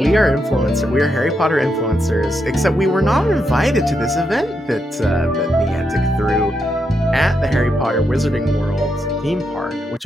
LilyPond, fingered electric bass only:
\new Staff \with { instrumentName = "Fingered electric bass" } { \clef bass \time 4/4 \key d \minor \tempo 4 = 96 c,8 r16 c,8. g,4. e,8 cis,8 | d,8 r16 d,8. d,2 r8 | e,,8 r16 e,,8. b,,4. a,,8 fis,,8 | g,,8 r16 g,,8. g,,2 r8 | }